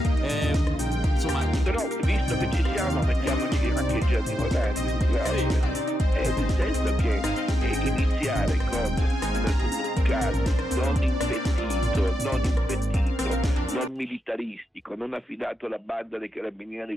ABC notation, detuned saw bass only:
X:1
M:4/4
L:1/16
Q:1/4=121
K:Cm
V:1 name="Detuned saw bass" clef=bass
E,, z2 E,,3 B,,,3 z E,,3 E,, z2 | C,,3 C,,3 E,,3 z C,, z2 C,,3 | C,, z2 C,,3 B,,,3 z C,,3 C,, z2 | A,,,3 A,,,3 C,,3 z A,,, z2 A,,,3 |
A,,, z2 A,,,3 E,,,3 z A,,,3 A,,, z2 | B,,,3 B,,,3 D,,3 z B,,, z2 B,,,3 | B,,, z2 B,,,3 A,,,3 z B,,,3 F,, z2 |]